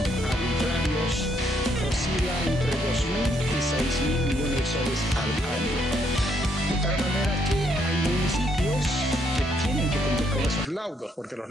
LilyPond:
<<
  \new Staff \with { instrumentName = "Lead electric guitar" } { \time 4/4 \key e \minor \tempo 4 = 112 b'16 a'16 b'2. r8 | r8 d''16 a'16 d''16 d''16 a'16 d''16 d''16 a'16 d''8 b'4~ | b'4 r4 a'16 b'16 a'16 b'16 d''16 b'16 d''16 e''16 | d''16 e''16 fis''16 e''16 fis''8 g''4 r4 a''16 fis''16 |
e''16 a''16 fis''16 e''16 a''16 fis''16 e''16 a''16 fis''16 e''16 d''4 r8 | }
  \new Staff \with { instrumentName = "Distorted electric guitar" } { \clef bass \time 4/4 \key e \minor <b,, fis,>8 <e, b, e>4 <a, e a>8 <b,, fis,>8 <b,, fis, b,>8 <b,, fis,>8 <d, a, d>8 | <e, b, e>8 <e, b,>8 <a, e a>8 <e, b, e>8 <e, b,>8 <d a d'>8 <e, b, e>8 <e, b,>8 | <e, b,>8 <a, e a>4 <d a d'>8 <e b e'>8 <e, b, e>4 <g, d g>8 | <g, d g>8 <g, d>8 <c g c'>8 <g, d g>8 <g, d>8 <e b e'>8 <g, d g>8 <g, d>8 |
<g, d>8 <c g c'>4 <e b e'>8 <g, d>8 <g, d g>8 <g, d>8 <a, e a>8 | }
  \new Staff \with { instrumentName = "Distorted electric guitar" } { \clef bass \time 4/4 \key e \minor <b,, fis,>8 <e, b, e>4 <a, e a>8 <b,, fis,>8 <b,, fis, b,>8 <b,, fis,>8 <d, a, d>8 | <e, b, e>8 <e, b,>8 <a, e a>8 <e, b, e>8 <e, b,>8 <d a d'>8 <e, b, e>8 <e, b,>8 | <e, b,>8 <a, e a>4 <d a d'>8 <e b e'>8 <e, b, e>4 <g, d g>8 | <g, d g>8 <g, d>8 <c g c'>8 <g, d g>8 <g, d>8 <e b e'>8 <g, d g>8 <g, d>8 |
<g, d>8 <c g c'>4 <e b e'>8 <g, d>8 <g, d g>8 <g, d>8 <a, e a>8 | }
  \new Staff \with { instrumentName = "Distorted electric guitar" } { \clef bass \time 4/4 \key e \minor r1 | r1 | r1 | <g, d g>8 <g, d>8 <c g c'>8 <g, d g>8 <g, d>8 <e b e'>8 <g, d g>8 <g, d>8 |
<g, d>8 <c g c'>4 <e b e'>8 <g, d>8 <g, d g>8 <g, d>8 <a, e a>8 | }
  \new Staff \with { instrumentName = "Fingered electric bass" } { \clef bass \time 4/4 \key e \minor b,,,8 e,,4 a,,8 b,,,8 b,,,8 b,,,8 d,,8 | e,,8 e,,8 a,,8 e,,8 e,,8 d,8 e,,8 e,,8 | e,,8 a,,4 d,8 e,8 e,,4 g,,8 | g,,8 g,,8 c,8 g,,8 g,,8 e,8 g,,8 g,,8 |
g,,8 c,4 e,8 g,,8 g,,8 g,,8 a,,8 | }
  \new DrumStaff \with { instrumentName = "Drums" } \drummode { \time 4/4 <hho bd>8 bd8 <hho sn>8 bd8 <hho bd>4 <hho sn>8 bd8 | <hho bd>4 <hho sn>8 bd8 <hho bd>4 <hho sn>4 | <hho bd>8 bd8 <hho sn>8 bd8 <hho bd>4 <hho sn>8 bd8 | <cymc bd>4 <hho sn>8 bd8 <hho bd>4 <hho sn>4 |
<hho bd>8 bd8 <hho sn>8 bd8 <hho bd>4 <hho sn>8 bd8 | }
>>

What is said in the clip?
arbitrarios, oscila entre 2.000 y 6.000 millones de soles al año. De tal manera que hay municipios que tienen que cumplir con esos laudos, porque los